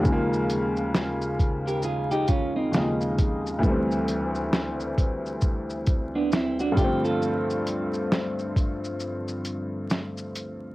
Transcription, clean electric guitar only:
X:1
M:4/4
L:1/16
Q:"Swing 16ths" 1/4=67
K:Gm
V:1 name="Clean electric guitar"
z6 z [GB] [F_A] [EG] [_DF] [CE]4- [CE] | z8 z3 [=B,D] [C=E] [D^F] G [=FA]- | [FA]4- [FA] z8 z3 |]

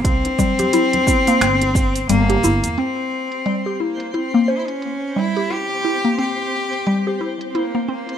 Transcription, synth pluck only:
X:1
M:4/4
L:1/16
Q:"Swing 16ths" 1/4=88
K:none
V:1 name="Synth pluck"
C2 G, G E2 E _B, C4 G, G E2 | C4 G, G E2 E _B, c4 G, G | E2 E _B, C4 G, G E2 E B, C2 |]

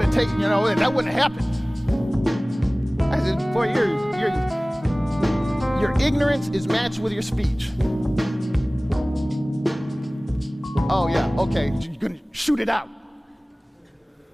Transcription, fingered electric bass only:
X:1
M:4/4
L:1/16
Q:"Swing 16ths" 1/4=81
K:G#m
V:1 name="Fingered electric bass" clef=bass
G,,,2 z4 z A,,,4 G,,, z2 ^B,,,2 | C,,2 z4 z B,,, z2 A,,,2 =A,,,2 =G,,,2 | G,,,2 z4 z A,,,4 G,,, z2 ^B,,,2 | C,,2 z4 z B,,, z2 A,,,2 =A,,,2 =G,,,2 |]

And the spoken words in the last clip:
have taken, you know, that wouldn't have happened. I said, boy, your, your, your ignorance is matched with your speech. Oh, yeah, okay, you're going to shoot it out.